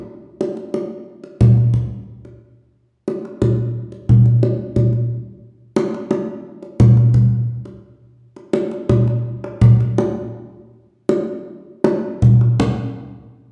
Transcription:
0, 0, Header, 1, 2, 480
1, 0, Start_track
1, 0, Tempo, 669643
1, 52, Time_signature, 4, 2, 24, 8
1, 3892, Tempo, 683371
1, 5332, Tempo, 717703
1, 7252, Tempo, 749064
1, 9280, End_track
2, 0, Start_track
2, 0, Title_t, "Kendang"
2, 292, Note_on_c, 9, 63, 37
2, 363, Note_off_c, 9, 63, 0
2, 408, Note_on_c, 9, 62, 17
2, 480, Note_off_c, 9, 62, 0
2, 531, Note_on_c, 9, 63, 38
2, 602, Note_off_c, 9, 63, 0
2, 886, Note_on_c, 9, 62, 16
2, 958, Note_off_c, 9, 62, 0
2, 1008, Note_on_c, 9, 63, 31
2, 1008, Note_on_c, 9, 64, 53
2, 1080, Note_off_c, 9, 63, 0
2, 1080, Note_off_c, 9, 64, 0
2, 1128, Note_on_c, 9, 62, 11
2, 1200, Note_off_c, 9, 62, 0
2, 1245, Note_on_c, 9, 64, 37
2, 1317, Note_off_c, 9, 64, 0
2, 1612, Note_on_c, 9, 62, 14
2, 1684, Note_off_c, 9, 62, 0
2, 2206, Note_on_c, 9, 63, 40
2, 2277, Note_off_c, 9, 63, 0
2, 2330, Note_on_c, 9, 62, 16
2, 2402, Note_off_c, 9, 62, 0
2, 2449, Note_on_c, 9, 63, 37
2, 2449, Note_on_c, 9, 64, 39
2, 2521, Note_off_c, 9, 63, 0
2, 2521, Note_off_c, 9, 64, 0
2, 2810, Note_on_c, 9, 62, 15
2, 2882, Note_off_c, 9, 62, 0
2, 2933, Note_on_c, 9, 64, 52
2, 3005, Note_off_c, 9, 64, 0
2, 3051, Note_on_c, 9, 62, 14
2, 3123, Note_off_c, 9, 62, 0
2, 3175, Note_on_c, 9, 63, 39
2, 3247, Note_off_c, 9, 63, 0
2, 3413, Note_on_c, 9, 63, 35
2, 3413, Note_on_c, 9, 64, 36
2, 3485, Note_off_c, 9, 63, 0
2, 3485, Note_off_c, 9, 64, 0
2, 3532, Note_on_c, 9, 62, 15
2, 3604, Note_off_c, 9, 62, 0
2, 4127, Note_on_c, 9, 63, 61
2, 4197, Note_off_c, 9, 63, 0
2, 4253, Note_on_c, 9, 62, 22
2, 4323, Note_off_c, 9, 62, 0
2, 4368, Note_on_c, 9, 63, 53
2, 4438, Note_off_c, 9, 63, 0
2, 4732, Note_on_c, 9, 62, 16
2, 4802, Note_off_c, 9, 62, 0
2, 4853, Note_on_c, 9, 63, 42
2, 4853, Note_on_c, 9, 64, 62
2, 4923, Note_off_c, 9, 63, 0
2, 4923, Note_off_c, 9, 64, 0
2, 4975, Note_on_c, 9, 62, 16
2, 5045, Note_off_c, 9, 62, 0
2, 5094, Note_on_c, 9, 64, 46
2, 5165, Note_off_c, 9, 64, 0
2, 5448, Note_on_c, 9, 62, 18
2, 5515, Note_off_c, 9, 62, 0
2, 5923, Note_on_c, 9, 62, 16
2, 5990, Note_off_c, 9, 62, 0
2, 6037, Note_on_c, 9, 63, 49
2, 6104, Note_off_c, 9, 63, 0
2, 6157, Note_on_c, 9, 62, 18
2, 6224, Note_off_c, 9, 62, 0
2, 6277, Note_on_c, 9, 63, 53
2, 6277, Note_on_c, 9, 64, 41
2, 6344, Note_off_c, 9, 63, 0
2, 6344, Note_off_c, 9, 64, 0
2, 6399, Note_on_c, 9, 62, 19
2, 6466, Note_off_c, 9, 62, 0
2, 6644, Note_on_c, 9, 62, 21
2, 6710, Note_off_c, 9, 62, 0
2, 6760, Note_on_c, 9, 64, 62
2, 6827, Note_off_c, 9, 64, 0
2, 6887, Note_on_c, 9, 62, 18
2, 6954, Note_off_c, 9, 62, 0
2, 7006, Note_on_c, 9, 63, 57
2, 7073, Note_off_c, 9, 63, 0
2, 7727, Note_on_c, 9, 63, 57
2, 7791, Note_off_c, 9, 63, 0
2, 8208, Note_on_c, 9, 63, 68
2, 8273, Note_off_c, 9, 63, 0
2, 8451, Note_on_c, 9, 64, 62
2, 8515, Note_off_c, 9, 64, 0
2, 8572, Note_on_c, 9, 62, 21
2, 8637, Note_off_c, 9, 62, 0
2, 8691, Note_on_c, 9, 64, 73
2, 8755, Note_off_c, 9, 64, 0
2, 9280, End_track
0, 0, End_of_file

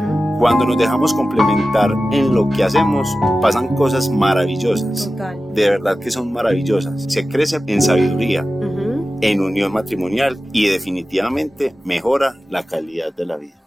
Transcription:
0, 0, Header, 1, 2, 480
1, 0, Start_track
1, 0, Key_signature, 3, "minor"
1, 0, Tempo, 882353
1, 749, Tempo, 923077
1, 1708, Time_signature, 4, 2, 24, 8
1, 1709, Tempo, 980392
1, 2189, Tempo, 1069519
1, 2669, Tempo, 1224490
1, 3149, Tempo, 1295896
1, 3629, Tempo, 1242236
1, 4109, Tempo, 1209677
1, 5646, End_track
2, 0, Start_track
2, 0, Title_t, "Felt piano"
2, 0, Program_c, 0, 0
2, 0, Control_c, 0, 64, 127
2, 0, Note_on_c, 0, 44, 39
2, 0, Note_on_c, 0, 75, 45
2, 0, Note_on_c, 0, 80, 51
2, 27, Note_on_c, 0, 51, 29
2, 245, Note_off_c, 0, 75, 0
2, 246, Note_off_c, 0, 80, 0
2, 272, Note_on_c, 0, 60, 35
2, 274, Note_on_c, 0, 80, 43
2, 275, Note_on_c, 0, 84, 59
2, 515, Note_on_c, 0, 63, 33
2, 726, Note_off_c, 0, 44, 0
2, 727, Note_off_c, 0, 51, 0
2, 731, Note_off_c, 0, 80, 0
2, 737, Note_off_c, 0, 60, 0
2, 746, Note_off_c, 0, 63, 0
2, 748, Note_on_c, 0, 37, 42
2, 756, Control_c, 0, 64, 0
2, 757, Note_on_c, 0, 85, 59
2, 759, Note_on_c, 0, 81, 49
2, 767, Note_off_c, 0, 84, 0
2, 832, Control_c, 0, 64, 127
2, 980, Note_on_c, 0, 45, 30
2, 1206, Note_off_c, 0, 37, 0
2, 1212, Note_off_c, 0, 45, 0
2, 1218, Note_on_c, 0, 37, 43
2, 1228, Control_c, 0, 64, 0
2, 1328, Control_c, 0, 64, 127
2, 1448, Note_off_c, 0, 81, 0
2, 1465, Note_on_c, 0, 44, 28
2, 1466, Note_on_c, 0, 83, 52
2, 1468, Note_on_c, 0, 80, 38
2, 1489, Note_off_c, 0, 85, 0
2, 1692, Note_off_c, 0, 37, 0
2, 1694, Note_off_c, 0, 80, 0
2, 1702, Note_off_c, 0, 44, 0
2, 1707, Note_on_c, 0, 78, 36
2, 1707, Note_on_c, 0, 81, 45
2, 1711, Note_on_c, 0, 42, 34
2, 1714, Control_c, 0, 64, 0
2, 1717, Note_off_c, 0, 83, 0
2, 1796, Control_c, 0, 64, 127
2, 1941, Note_on_c, 0, 49, 26
2, 2187, Note_on_c, 0, 54, 25
2, 2426, Note_on_c, 0, 57, 24
2, 2882, Note_off_c, 0, 49, 0
2, 3132, Note_off_c, 0, 78, 0
2, 3132, Note_off_c, 0, 81, 0
2, 3133, Note_off_c, 0, 54, 0
2, 3149, Note_on_c, 0, 49, 20
2, 3378, Note_off_c, 0, 57, 0
2, 3610, Note_off_c, 0, 42, 0
2, 3615, Note_off_c, 0, 49, 0
2, 3616, Note_on_c, 0, 42, 19
2, 3623, Note_on_c, 0, 49, 19
2, 3624, Note_on_c, 0, 78, 30
2, 3631, Note_on_c, 0, 57, 20
2, 3633, Control_c, 0, 64, 0
2, 3638, Note_on_c, 0, 66, 18
2, 3643, Note_on_c, 0, 68, 19
2, 3649, Note_on_c, 0, 73, 22
2, 3689, Control_c, 0, 64, 127
2, 4978, Note_off_c, 0, 42, 0
2, 4986, Note_off_c, 0, 49, 0
2, 4987, Note_off_c, 0, 78, 0
2, 4995, Note_off_c, 0, 57, 0
2, 5002, Note_off_c, 0, 66, 0
2, 5007, Note_off_c, 0, 68, 0
2, 5013, Note_off_c, 0, 73, 0
2, 5646, End_track
0, 0, End_of_file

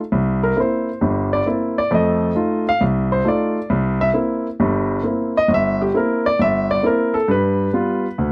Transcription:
0, 0, Header, 1, 2, 480
1, 0, Start_track
1, 0, Tempo, 447761
1, 126, Time_signature, 4, 2, 24, 8
1, 8918, End_track
2, 0, Start_track
2, 0, Title_t, "Grand piano"
2, 0, Program_c, 0, 0
2, 130, Note_on_c, 0, 36, 72
2, 465, Note_on_c, 0, 70, 80
2, 545, Note_off_c, 0, 36, 0
2, 603, Note_on_c, 0, 58, 50
2, 604, Note_on_c, 0, 60, 48
2, 607, Note_off_c, 0, 70, 0
2, 611, Note_on_c, 0, 64, 56
2, 645, Note_on_c, 0, 72, 70
2, 946, Note_off_c, 0, 58, 0
2, 946, Note_off_c, 0, 60, 0
2, 950, Note_off_c, 0, 64, 0
2, 1086, Note_on_c, 0, 43, 68
2, 1088, Note_on_c, 0, 31, 70
2, 1388, Note_off_c, 0, 72, 0
2, 1426, Note_on_c, 0, 74, 81
2, 1503, Note_off_c, 0, 43, 0
2, 1504, Note_off_c, 0, 31, 0
2, 1567, Note_off_c, 0, 74, 0
2, 1567, Note_on_c, 0, 58, 48
2, 1573, Note_on_c, 0, 60, 48
2, 1579, Note_on_c, 0, 64, 57
2, 1908, Note_off_c, 0, 58, 0
2, 1911, Note_off_c, 0, 60, 0
2, 1911, Note_on_c, 0, 74, 84
2, 1913, Note_off_c, 0, 64, 0
2, 2046, Note_on_c, 0, 57, 74
2, 2049, Note_off_c, 0, 74, 0
2, 2049, Note_on_c, 0, 41, 73
2, 2085, Note_on_c, 0, 75, 74
2, 2462, Note_off_c, 0, 57, 0
2, 2464, Note_off_c, 0, 41, 0
2, 2519, Note_on_c, 0, 57, 51
2, 2525, Note_on_c, 0, 63, 47
2, 2528, Note_on_c, 0, 65, 57
2, 2828, Note_off_c, 0, 75, 0
2, 2863, Note_off_c, 0, 57, 0
2, 2866, Note_off_c, 0, 63, 0
2, 2868, Note_off_c, 0, 65, 0
2, 2880, Note_on_c, 0, 77, 91
2, 3011, Note_on_c, 0, 36, 71
2, 3014, Note_off_c, 0, 77, 0
2, 3345, Note_on_c, 0, 72, 78
2, 3425, Note_off_c, 0, 36, 0
2, 3477, Note_on_c, 0, 57, 54
2, 3481, Note_on_c, 0, 63, 47
2, 3486, Note_off_c, 0, 72, 0
2, 3487, Note_on_c, 0, 65, 55
2, 3520, Note_on_c, 0, 74, 74
2, 3823, Note_off_c, 0, 57, 0
2, 3824, Note_off_c, 0, 63, 0
2, 3827, Note_off_c, 0, 65, 0
2, 3966, Note_on_c, 0, 36, 73
2, 4266, Note_off_c, 0, 74, 0
2, 4300, Note_on_c, 0, 76, 92
2, 4383, Note_off_c, 0, 36, 0
2, 4389, Note_off_c, 0, 76, 0
2, 4434, Note_on_c, 0, 58, 53
2, 4441, Note_on_c, 0, 60, 49
2, 4442, Note_on_c, 0, 64, 60
2, 4781, Note_off_c, 0, 58, 0
2, 4785, Note_off_c, 0, 60, 0
2, 4785, Note_off_c, 0, 64, 0
2, 4929, Note_on_c, 0, 31, 73
2, 4932, Note_on_c, 0, 43, 73
2, 5345, Note_off_c, 0, 31, 0
2, 5346, Note_off_c, 0, 43, 0
2, 5397, Note_on_c, 0, 58, 53
2, 5403, Note_on_c, 0, 60, 46
2, 5404, Note_on_c, 0, 64, 57
2, 5743, Note_off_c, 0, 58, 0
2, 5746, Note_off_c, 0, 60, 0
2, 5746, Note_off_c, 0, 64, 0
2, 5761, Note_on_c, 0, 75, 92
2, 5878, Note_on_c, 0, 31, 71
2, 5895, Note_off_c, 0, 75, 0
2, 5940, Note_on_c, 0, 76, 93
2, 6231, Note_off_c, 0, 76, 0
2, 6235, Note_on_c, 0, 67, 67
2, 6299, Note_off_c, 0, 31, 0
2, 6370, Note_on_c, 0, 60, 51
2, 6371, Note_on_c, 0, 58, 53
2, 6372, Note_off_c, 0, 67, 0
2, 6378, Note_on_c, 0, 64, 61
2, 6400, Note_on_c, 0, 70, 74
2, 6700, Note_off_c, 0, 70, 0
2, 6710, Note_off_c, 0, 58, 0
2, 6710, Note_off_c, 0, 60, 0
2, 6713, Note_on_c, 0, 74, 94
2, 6714, Note_off_c, 0, 64, 0
2, 6851, Note_off_c, 0, 74, 0
2, 6854, Note_on_c, 0, 31, 69
2, 6877, Note_on_c, 0, 76, 91
2, 7179, Note_off_c, 0, 76, 0
2, 7191, Note_on_c, 0, 74, 88
2, 7268, Note_off_c, 0, 31, 0
2, 7322, Note_on_c, 0, 58, 51
2, 7323, Note_on_c, 0, 60, 50
2, 7330, Note_off_c, 0, 74, 0
2, 7332, Note_on_c, 0, 64, 60
2, 7359, Note_on_c, 0, 70, 77
2, 7654, Note_on_c, 0, 69, 86
2, 7660, Note_off_c, 0, 70, 0
2, 7666, Note_off_c, 0, 58, 0
2, 7667, Note_off_c, 0, 60, 0
2, 7671, Note_off_c, 0, 64, 0
2, 7801, Note_off_c, 0, 69, 0
2, 7806, Note_on_c, 0, 43, 74
2, 7838, Note_on_c, 0, 71, 80
2, 8223, Note_off_c, 0, 43, 0
2, 8290, Note_on_c, 0, 55, 56
2, 8295, Note_on_c, 0, 59, 50
2, 8297, Note_on_c, 0, 65, 61
2, 8629, Note_off_c, 0, 55, 0
2, 8632, Note_off_c, 0, 59, 0
2, 8633, Note_off_c, 0, 65, 0
2, 8771, Note_on_c, 0, 38, 69
2, 8918, Note_off_c, 0, 38, 0
2, 8918, Note_off_c, 0, 71, 0
2, 8918, End_track
0, 0, End_of_file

